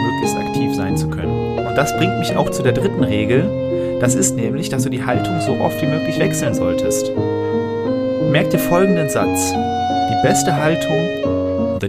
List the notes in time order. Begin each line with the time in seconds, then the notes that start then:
Already playing: F#2 C#3 F#4 A#5
0.22 G#3 G#5
0.55 C#3
0.90 D#2
1.23 A#2 G#4
1.58 F#4 F5
1.94 A#2
2.29 F#3 D#5
2.46 C#5
2.64 A#2 C5
2.81 A#4
2.99 F2 C5
3.35 C3
3.71 F4
4.06 C3
4.43 G#3
4.78 C3
5.12 G#2 F5
5.47 A#3 D#5
5.83 C4
6.16 D#3
6.48 C4 C5
6.84 G#4
7.17 G#2 A#4
7.52 A#3
7.85 C4 C5
8.20 D#3
8.54 C4 D#5
8.88 G#4
9.21 F#2 G#5
9.54 A#3 F#5
9.90 C#4
10.24 C#3
10.56 C#4 D#5
10.91 G#4
11.23 F#2 C#5
11.58 A#3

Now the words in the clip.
möglichst aktiv sein zu können. Und das bringt mich auch zu der dritten Regel. Das ist nämlich, dass du die Haltung so oft wie möglich wechseln solltest. Merk dir folgenden Satz. Die beste Haltung oder